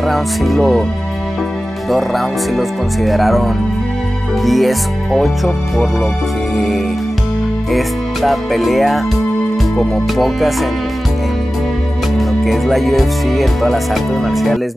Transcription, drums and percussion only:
7.18 kick, crash
7.66 closed hi-hat
8.15 cross-stick, closed hi-hat
8.64 closed hi-hat
8.87 closed hi-hat
9.11 kick, closed hi-hat
9.60 kick, closed hi-hat
10.08 cross-stick, closed hi-hat
10.57 closed hi-hat
11.05 kick, closed hi-hat
11.54 closed hi-hat
12.02 cross-stick, closed hi-hat
12.51 closed hi-hat
12.98 kick, closed hi-hat
13.47 kick, closed hi-hat
13.71 closed hi-hat
13.95 cross-stick, closed hi-hat
14.44 closed hi-hat

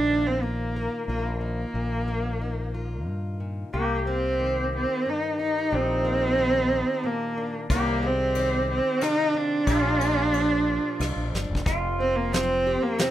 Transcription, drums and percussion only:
7.70 kick, ride
8.35 ride
9.01 cross-stick, ride
9.67 kick, ride
10.01 ride
10.34 ride
11.00 cross-stick, ride
11.35 snare
11.55 kick
11.66 kick, closed hi-hat
12.33 snare, closed hi-hat
12.98 snare, closed hi-hat

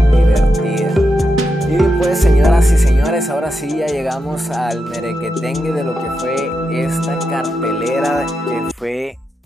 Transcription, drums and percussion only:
0.36 cabasa
0.55 cabasa
0.77 cabasa
0.96 kick
1.19 kick, cabasa
1.38 snare, cabasa
1.61 cabasa
1.80 kick
2.03 cabasa
2.21 cabasa
2.44 cabasa
2.87 cabasa
3.05 cabasa
3.69 cabasa
3.88 cabasa
4.11 cabasa
4.53 cabasa
4.71 cabasa
4.94 cabasa
5.37 cabasa
5.55 cabasa
6.19 cabasa
6.37 cabasa
7.03 cabasa
7.21 cabasa
7.44 cabasa
7.86 cabasa
8.05 cabasa
8.28 cabasa

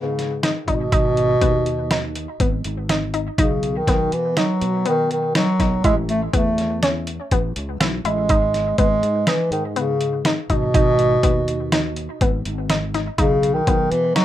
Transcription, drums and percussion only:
0.19 snare, closed hi-hat
0.43 snare, closed hi-hat
0.68 kick, closed hi-hat
0.92 kick, closed hi-hat
1.17 closed hi-hat
1.41 kick, closed hi-hat
1.66 closed hi-hat
1.91 snare, closed hi-hat
2.15 closed hi-hat
2.40 kick, closed hi-hat
2.64 closed hi-hat
2.89 snare, closed hi-hat
3.14 closed hi-hat
3.38 kick, closed hi-hat
3.63 closed hi-hat
3.87 kick, snare, closed hi-hat
4.12 closed hi-hat
4.37 snare, closed hi-hat
4.61 closed hi-hat
4.86 closed hi-hat
5.11 closed hi-hat
5.35 snare, closed hi-hat
5.60 kick, snare, closed hi-hat
5.84 kick, closed hi-hat
6.09 closed hi-hat
6.33 kick, closed hi-hat
6.58 snare, closed hi-hat
6.83 snare, closed hi-hat
7.07 closed hi-hat
7.31 kick, closed hi-hat
7.56 closed hi-hat
7.81 snare, closed hi-hat
8.05 closed hi-hat
8.29 kick, closed hi-hat
8.54 snare, closed hi-hat
8.78 kick, closed hi-hat
9.03 closed hi-hat
9.27 snare, closed hi-hat
9.52 closed hi-hat
9.76 closed hi-hat
10.01 closed hi-hat
10.25 snare, closed hi-hat
10.50 kick, closed hi-hat
10.74 kick, closed hi-hat
10.99 closed hi-hat
11.23 kick, closed hi-hat
11.48 closed hi-hat
11.72 snare, closed hi-hat
11.96 closed hi-hat
12.21 kick, closed hi-hat
12.45 closed hi-hat
12.70 snare, closed hi-hat
12.94 snare, closed hi-hat
13.18 kick, closed hi-hat
13.43 closed hi-hat
13.67 kick, closed hi-hat
13.92 closed hi-hat
14.16 snare, closed hi-hat

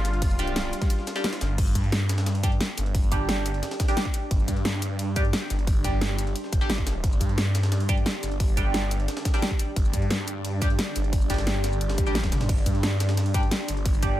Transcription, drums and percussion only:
0.05 snare, closed hi-hat, ride, shaker
0.13 ride
0.22 kick, closed hi-hat, open hi-hat
0.30 shaker
0.39 closed hi-hat, ride, shaker
0.47 closed hi-hat
0.56 snare, closed hi-hat, ride
0.73 closed hi-hat, ride, shaker
0.82 kick, snare, closed hi-hat, ride, shaker
0.90 closed hi-hat, ride
0.99 snare
1.07 snare, closed hi-hat, ride, shaker
1.16 snare, closed hi-hat, ride, shaker
1.24 snare, closed hi-hat, ride
1.33 snare, closed hi-hat, ride
1.41 snare, closed hi-hat, ride, shaker
1.58 kick, closed hi-hat, crash, ride
1.67 shaker
1.75 kick, closed hi-hat, ride, shaker
1.84 ride
1.92 snare, closed hi-hat, ride
2.09 snare, closed hi-hat, ride, shaker
2.18 snare, ride
2.26 snare, closed hi-hat, ride
2.35 ride
2.43 kick, snare, closed hi-hat, ride, shaker
2.52 ride
2.60 snare, closed hi-hat, ride
2.78 snare, closed hi-hat, ride, shaker
2.86 ride
2.95 kick, closed hi-hat, open hi-hat
3.03 shaker
3.12 kick, closed hi-hat, ride, shaker
3.29 snare, closed hi-hat, ride
3.46 closed hi-hat, ride, shaker
3.54 ride
3.63 snare, closed hi-hat, ride
3.71 snare, ride
3.80 kick, snare, closed hi-hat, ride, shaker
3.88 snare, ride, shaker
3.97 snare, closed hi-hat
4.05 kick
4.14 closed hi-hat, ride, shaker
4.31 kick, closed hi-hat, ride
4.39 shaker
4.48 kick, closed hi-hat, ride, shaker
4.57 ride
4.65 snare, closed hi-hat, ride
4.82 closed hi-hat, ride, shaker
4.99 closed hi-hat, ride
5.16 kick, snare, closed hi-hat, ride, shaker
5.25 ride
5.33 snare, closed hi-hat, ride
5.50 snare, closed hi-hat, ride, shaker
5.59 ride
5.67 kick, closed hi-hat, open hi-hat
5.76 shaker
5.84 kick, closed hi-hat, ride, shaker
6.01 snare, closed hi-hat, ride
6.19 closed hi-hat, ride, shaker
6.27 ride
6.36 closed hi-hat, ride
6.44 snare
6.53 kick, closed hi-hat, ride, shaker
6.61 ride, shaker
6.70 snare, closed hi-hat, ride
6.78 kick, snare
6.87 snare, closed hi-hat, ride, shaker
7.04 kick, closed hi-hat, ride
7.12 shaker
7.21 kick, closed hi-hat, ride, shaker
7.29 ride
7.38 snare, closed hi-hat, ride
7.55 snare, closed hi-hat, ride, shaker
7.63 snare, ride
7.72 snare, closed hi-hat, ride
7.80 ride
7.89 kick, snare, closed hi-hat, ride, shaker
7.97 ride
8.06 snare, closed hi-hat, ride
8.23 snare, closed hi-hat, ride, shaker
8.32 ride
8.40 kick, closed hi-hat, open hi-hat
8.49 shaker
8.57 kick, closed hi-hat, ride, shaker
8.74 snare, closed hi-hat, ride
8.91 closed hi-hat, ride, shaker
9.00 ride
9.08 snare, closed hi-hat, ride
9.17 snare, ride
9.25 kick, snare, closed hi-hat, ride, shaker
9.34 snare, ride, shaker
9.42 snare, closed hi-hat
9.51 kick
9.59 closed hi-hat, ride, shaker
9.76 kick, closed hi-hat, ride
9.85 shaker
9.93 kick, closed hi-hat, ride, shaker
10.02 ride
10.10 snare, closed hi-hat, ride
10.28 closed hi-hat, shaker
10.45 closed hi-hat, ride
10.62 kick, snare, closed hi-hat, ride, shaker
10.70 ride
10.79 snare, closed hi-hat, ride
10.96 snare, closed hi-hat, ride, shaker
11.04 ride
11.13 kick, closed hi-hat, open hi-hat
11.21 shaker
11.30 kick, snare, closed hi-hat, ride, shaker
11.34 snare, ride
11.38 snare, ride
11.47 snare, closed hi-hat, ride
11.64 snare, closed hi-hat, ride, shaker
11.72 shaker
11.81 closed hi-hat, ride
11.89 snare, ride
11.98 kick, snare, closed hi-hat, shaker
12.07 ride, shaker
12.15 snare, closed hi-hat, high tom, ride
12.24 kick, snare, high tom, ride
12.32 snare, closed hi-hat, mid tom, ride, shaker
12.41 snare, mid tom, ride
12.49 kick, closed hi-hat, ride, ride bell, crash
12.58 shaker
12.66 kick, closed hi-hat, ride, ride bell, shaker
12.75 ride
12.83 snare, closed hi-hat, ride, ride bell
13.00 snare, closed hi-hat, ride, ride bell, shaker
13.09 snare, ride
13.17 snare, closed hi-hat, ride, ride bell
13.26 ride
13.34 kick, snare, closed hi-hat, ride, ride bell, shaker
13.43 ride
13.51 snare, closed hi-hat, ride, ride bell
13.68 snare, closed hi-hat, ride, ride bell, shaker
13.77 ride
13.86 kick, closed hi-hat, open hi-hat, ride bell
13.94 shaker
14.03 kick, closed hi-hat, ride, ride bell, shaker

